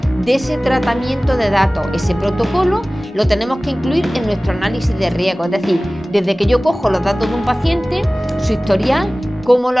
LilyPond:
<<
  \new Staff \with { instrumentName = "Flugelhorn" } { \time 4/4 \key ces \lydian \tempo 4 = 75 r8 b'4 gis'8 bes'8 gis'4 r8 | r1 | r8 gis'4 b'8 dis''4 r4 | }
  \new Staff \with { instrumentName = "String section" } { \time 4/4 \key ces \lydian << { <b gis' fis''>1 | <ges des'' f''>1 | <gis' b' fis''>1 | } \\ { dis'1~ | dis'1~ | dis'1 | } >> }
  \new Staff \with { instrumentName = "FM electric piano" } { \time 4/4 \key ces \lydian <fis gis des' dis'>8. <fis gis des' dis'>8 r16 <fis gis des' dis'>8. <fis gis des' dis'>8 <fis gis des' dis'>16 <fis gis des' dis'>4 | <ges bes des' f'>8. <ges bes des' f'>8 r16 <ges bes des' ees'>8. <ges bes des' f'>8 <ges bes des' f'>16 <ges bes des' f'>4 | <fis gis des' dis'>8. <fis gis des' dis'>8 r16 <fis gis des' dis'>8. <fis gis des' dis'>8 <fis gis des' dis'>16 <fis gis des' dis'>4 | }
  \new Staff \with { instrumentName = "Fingered electric bass" } { \clef bass \time 4/4 \key ces \lydian b,,16 r16 b,,8. fis,,8 fis,,4 gis,,16 b,,8 gis,,16 r16 | r8 ees,8. bes,,8 bes,,8. r8. ees,16 r8 | b,,16 r16 b,,8. fis,,8 fis,,4 gis,,16 b,,8 gis,,16 r16 | }
  \new DrumStaff \with { instrumentName = "Drums" } \drummode { \time 4/4 <hh bd>16 hh16 hh16 hh16 <hh sn>16 hh16 bd16 hh16 <hh bd>16 hh16 <hh bd>16 hh16 <hh sn>16 hh16 hh16 hh16 | <hh bd>16 hh16 hh16 hh16 <hh sn>16 hh16 bd16 hh16 <hh bd>16 hh16 hh16 hh16 <hh sn>16 hh16 hh16 hh16 | <hh bd>16 hh16 hh16 hh16 <hh sn>16 hh16 bd16 hh16 <hh bd>16 hh16 <hh bd>16 hh16 <hh sn>16 hh16 hh16 hh16 | }
>>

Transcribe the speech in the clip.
de ese tratamiento de datos. Ese protocolo lo tenemos que incluir en nuestro análisis de riesgo. Es decir, desde que yo cojo los datos de un paciente, su historial, cómo lo